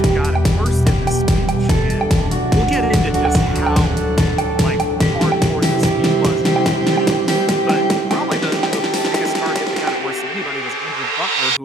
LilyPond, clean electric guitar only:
\new Staff \with { instrumentName = "Clean electric guitar" } { \time 4/4 \key c \lydian \tempo 4 = 145 g'8 r4. g'2 | a'4. fis'2 fis'8 | r2 a'2 | g'4. g'8 g'4. g'8 |
g'4. g'8 g'4. g'8 | g'4 g'4 g'4 g'4 | r1 | }